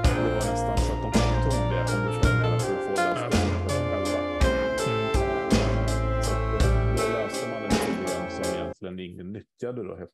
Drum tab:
HH |xxxxxxxxxxxx|xxxxxxxxxxxx|
SD |--oo-----o--|---o-----o--|
BD |o-o---o-----|o-o---o-----|